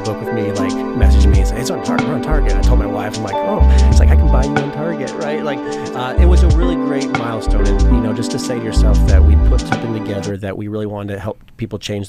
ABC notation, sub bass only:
X:1
M:4/4
L:1/8
Q:"Swing 16ths" 1/4=93
K:Am
V:1 name="Sub bass" clef=bass
z3 C,, z3 E,,, | A,,, z2 C,, D,, A,,, z2 | z3 C,, z3 E,,, | A,,, z2 A,,, D,, A,,, z2 |]